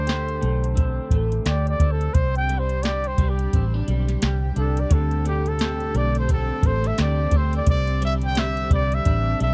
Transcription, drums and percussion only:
0.07 snare medium
0.07 closed hi-hat medium
0.28 closed hi-hat soft
0.42 closed hi-hat medium
0.64 closed hi-hat soft
0.77 kick medium
0.77 closed hi-hat medium
1.11 kick loud
1.11 closed hi-hat medium
1.32 closed hi-hat soft
1.46 snare loud
1.46 closed hi-hat medium
1.67 closed hi-hat soft
1.80 kick medium
1.80 closed hi-hat medium
2.01 closed hi-hat soft
2.15 kick loud
2.15 closed hi-hat medium
2.35 closed hi-hat soft
2.49 closed hi-hat medium
2.69 closed hi-hat soft
2.83 snare medium
2.83 closed hi-hat medium
3.04 closed hi-hat soft
3.18 kick medium
3.18 closed hi-hat medium
3.39 closed hi-hat soft
3.53 kick medium
3.53 closed hi-hat medium
3.88 closed hi-hat medium
4.08 snare soft
4.08 closed hi-hat medium
4.22 snare loud
4.22 closed hi-hat medium
4.56 closed hi-hat medium
4.77 closed hi-hat medium
4.91 kick loud
4.91 closed hi-hat medium
5.11 closed hi-hat soft
5.25 closed hi-hat medium
5.46 closed hi-hat soft
5.59 snare loud
5.59 closed hi-hat medium
5.80 closed hi-hat soft
5.95 closed hi-hat medium
6.15 closed hi-hat soft
6.29 kick medium
6.29 closed hi-hat medium
6.63 kick loud
6.63 closed hi-hat medium
6.84 snare soft
6.84 closed hi-hat medium
6.98 snare loud
6.98 closed hi-hat medium
7.31 kick medium
7.31 closed hi-hat medium
7.53 closed hi-hat soft
7.66 kick loud
7.66 closed hi-hat medium
7.87 closed hi-hat soft
8.02 closed hi-hat medium
8.22 closed hi-hat soft
8.35 snare medium
8.35 closed hi-hat medium
8.57 closed hi-hat soft
8.71 kick loud
8.71 closed hi-hat medium
8.92 closed hi-hat soft
9.05 kick medium
9.05 closed hi-hat loud
9.40 closed hi-hat medium

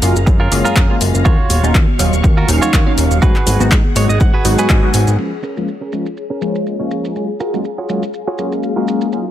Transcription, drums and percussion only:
0.02 open hi-hat medium
0.02 shaker medium
0.16 shaker soft
0.27 kick loud
0.27 shaker soft
0.52 open hi-hat loud
0.52 shaker medium
0.65 shaker soft
0.76 kick loud
0.76 clap loud
0.76 shaker soft
0.89 high conga medium
1.01 open hi-hat medium
1.01 shaker medium
1.14 shaker soft
1.26 kick loud
1.26 shaker soft
1.49 open hi-hat loud
1.49 high conga medium
1.49 shaker medium
1.63 high conga medium
1.63 shaker soft
1.63 shaker medium
1.74 kick loud
1.74 clap loud
1.74 shaker soft
1.88 high conga medium
1.99 open hi-hat medium
1.99 shaker medium
2.13 shaker medium
2.13 shaker soft
2.24 kick loud
2.24 shaker soft
2.49 open hi-hat loud
2.49 shaker medium
2.62 low conga medium
2.62 shaker medium
2.62 shaker soft
2.73 kick loud
2.73 clap loud
2.73 shaker soft
2.87 high conga medium
2.98 open hi-hat medium
2.98 shaker medium
3.11 shaker soft
3.11 shaker medium
3.22 kick loud
3.22 shaker soft
3.36 clap soft
3.47 open hi-hat loud
3.47 high conga medium
3.47 low conga medium
3.47 shaker medium
3.60 high conga medium
3.60 shaker soft
3.72 kick loud
3.72 clap loud
3.72 shaker soft
3.84 high conga medium
3.96 open hi-hat medium
3.96 shaker medium
4.09 shaker medium
4.09 shaker soft
4.21 kick loud
4.21 shaker soft
4.44 open hi-hat loud
4.44 shaker loud
4.44 shaker medium
4.58 shaker soft
4.70 kick loud
4.70 clap loud
4.70 shaker soft
4.83 high conga medium
4.94 open hi-hat medium
4.94 shaker medium
5.07 shaker soft
5.07 shaker medium
5.19 crash medium
5.19 shaker soft
5.43 shaker medium
5.57 shaker soft
5.68 shaker soft
5.92 shaker medium
6.06 shaker soft
6.17 shaker soft
6.42 shaker medium
6.55 shaker soft
6.66 shaker soft
6.91 shaker medium
7.05 shaker soft
7.16 shaker soft
7.40 shaker medium
7.54 shaker soft
7.65 shaker soft
7.89 shaker medium
8.03 shaker soft
8.14 shaker soft
8.38 shaker medium
8.52 shaker soft
8.63 shaker soft
8.88 shaker medium
9.01 shaker soft
9.12 shaker soft

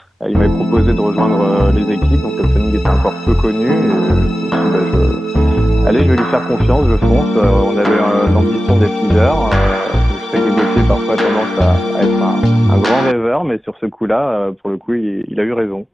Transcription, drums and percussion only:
0.35 closed hi-hat medium
0.78 closed hi-hat medium
1.19 clap loud
1.19 closed hi-hat medium
1.61 closed hi-hat medium
2.03 closed hi-hat medium
2.44 closed hi-hat medium
2.86 clap loud
2.86 closed hi-hat medium
3.27 closed hi-hat medium
3.69 closed hi-hat medium
3.91 clap soft
4.11 closed hi-hat medium
4.52 clap loud
4.52 closed hi-hat medium
4.94 closed hi-hat medium
5.35 closed hi-hat medium
5.77 closed hi-hat medium
6.19 clap loud
6.19 closed hi-hat medium
6.61 closed hi-hat medium
7.02 closed hi-hat medium
7.44 closed hi-hat medium
7.86 clap loud
7.86 closed hi-hat medium
8.28 closed hi-hat medium
8.69 closed hi-hat medium
9.11 closed hi-hat medium
9.52 clap loud
9.52 closed hi-hat medium
9.94 closed hi-hat medium
10.36 closed hi-hat medium
10.59 clap soft
10.78 closed hi-hat medium
11.18 clap loud
11.18 closed hi-hat medium
11.61 closed hi-hat medium
12.02 closed hi-hat medium
12.45 closed hi-hat medium
12.86 clap loud
12.86 closed hi-hat medium

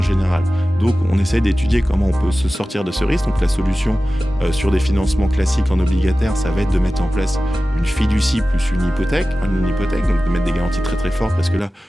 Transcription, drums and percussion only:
0.04 kick loud
0.04 shaker medium
0.45 shaker soft
0.87 cross-stick medium
0.87 shaker medium
1.30 shaker medium
1.71 kick loud
1.71 shaker medium
2.13 shaker soft
2.54 cross-stick medium
2.54 shaker medium
3.37 kick loud
3.37 shaker medium
3.79 shaker soft
4.20 cross-stick medium
4.20 shaker medium
4.62 shaker soft
5.04 kick loud
5.04 shaker medium
5.46 shaker soft
5.86 cross-stick medium
5.86 shaker medium
6.29 shaker soft
6.70 kick loud
6.70 shaker medium
7.12 shaker soft
7.54 cross-stick medium
7.54 shaker medium
7.96 shaker soft
8.37 kick loud
8.37 shaker medium
8.80 shaker soft
9.21 cross-stick medium
9.21 shaker medium
10.04 kick loud
10.04 shaker medium
10.46 shaker soft
10.88 cross-stick medium
10.88 shaker medium
11.29 shaker soft

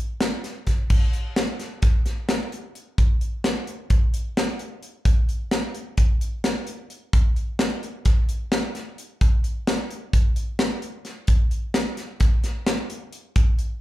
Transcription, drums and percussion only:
0.21 snare loud
0.21 closed hi-hat medium
0.44 snare soft
0.44 closed hi-hat medium
0.67 kick medium
0.67 snare soft
0.67 closed hi-hat medium
0.90 kick loud
0.90 crash medium
1.13 closed hi-hat soft
1.36 snare loud
1.36 closed hi-hat medium
1.60 snare soft
1.60 closed hi-hat medium
1.82 kick loud
1.82 snare soft
1.82 closed hi-hat medium
2.06 snare soft
2.06 closed hi-hat medium
2.29 snare loud
2.29 closed hi-hat medium
2.52 closed hi-hat medium
2.75 closed hi-hat medium
2.98 kick medium
2.98 closed hi-hat medium
3.21 closed hi-hat soft
3.44 snare medium
3.44 closed hi-hat medium
3.67 closed hi-hat medium
3.90 kick loud
3.90 closed hi-hat medium
4.14 closed hi-hat medium
4.37 snare loud
4.37 closed hi-hat medium
4.59 closed hi-hat medium
4.83 closed hi-hat medium
5.05 kick loud
5.05 closed hi-hat medium
5.29 closed hi-hat medium
5.51 snare loud
5.51 closed hi-hat medium
5.75 closed hi-hat medium
5.97 kick medium
5.97 closed hi-hat medium
6.21 closed hi-hat medium
6.44 snare loud
6.44 closed hi-hat medium
6.67 closed hi-hat medium
6.90 closed hi-hat medium
7.13 kick loud
7.13 closed hi-hat medium
7.36 closed hi-hat soft
7.59 snare loud
7.59 closed hi-hat medium
7.83 closed hi-hat medium
8.05 kick medium
8.05 snare soft
8.05 closed hi-hat medium
8.29 closed hi-hat medium
8.52 snare loud
8.52 closed hi-hat medium
8.75 snare soft
8.75 closed hi-hat medium
8.98 closed hi-hat medium
9.21 kick loud
9.21 closed hi-hat medium
9.44 closed hi-hat medium
9.67 snare loud
9.67 closed hi-hat medium
9.91 closed hi-hat medium
10.13 kick loud
10.13 closed hi-hat medium
10.36 closed hi-hat medium
10.59 snare loud
10.59 closed hi-hat medium
10.82 closed hi-hat medium
11.05 snare soft
11.05 closed hi-hat medium
11.27 kick loud
11.27 closed hi-hat medium
11.51 closed hi-hat soft
11.74 snare loud
11.74 closed hi-hat medium
11.97 snare soft
11.97 closed hi-hat medium
12.20 kick loud
12.20 snare soft
12.20 closed hi-hat medium
12.44 snare soft
12.44 closed hi-hat medium
12.67 snare loud
12.67 closed hi-hat medium
12.90 closed hi-hat medium
13.13 closed hi-hat medium
13.36 kick loud
13.36 closed hi-hat medium
13.59 closed hi-hat medium

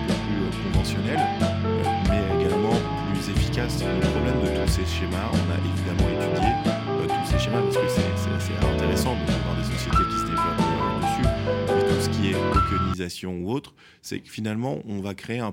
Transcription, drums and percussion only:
0.08 snare loud
0.08 closed hi-hat medium
0.52 closed hi-hat medium
0.74 kick loud
0.74 closed hi-hat medium
1.18 closed hi-hat medium
1.40 snare loud
1.40 closed hi-hat medium
1.84 closed hi-hat medium
2.05 kick loud
2.05 closed hi-hat medium
2.49 closed hi-hat medium
2.71 snare loud
2.71 closed hi-hat medium
3.15 closed hi-hat medium
3.36 kick loud
3.36 closed hi-hat medium
3.80 closed hi-hat medium
4.02 snare loud
4.02 closed hi-hat medium
4.45 closed hi-hat medium
4.67 kick loud
4.67 closed hi-hat medium
5.11 closed hi-hat medium
5.33 snare loud
5.33 closed hi-hat medium
5.77 closed hi-hat medium
5.99 kick loud
5.99 closed hi-hat medium
6.43 kick medium
6.43 closed hi-hat medium
6.64 snare loud
6.64 closed hi-hat medium
7.09 closed hi-hat medium
7.30 kick loud
7.30 closed hi-hat medium
7.74 closed hi-hat medium
7.96 snare loud
7.96 closed hi-hat medium
8.40 closed hi-hat medium
8.62 kick loud
8.62 closed hi-hat medium
9.05 closed hi-hat medium
9.27 snare loud
9.27 closed hi-hat medium
9.71 snare soft
9.71 closed hi-hat medium
9.93 kick loud
9.93 closed hi-hat medium
10.37 closed hi-hat medium
10.58 snare loud
10.58 closed hi-hat medium
11.02 closed hi-hat medium
11.23 kick loud
11.23 closed hi-hat medium
11.67 closed hi-hat medium
11.89 snare loud
11.89 closed hi-hat medium
12.32 snare soft
12.32 closed hi-hat medium
12.54 kick loud
12.54 closed hi-hat medium

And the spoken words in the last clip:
peu plus euh, conventionnelle, euh, mais également plus efficace. Le problème de tous ces schémas, on a évidemment étudié euh, tous ces schémas parce que c'est intéressant de, de, voir des sociétés qui se développent euh, dessus, mais tout ce qui est tokenisation ou autre, c'est que finalement, on va créer un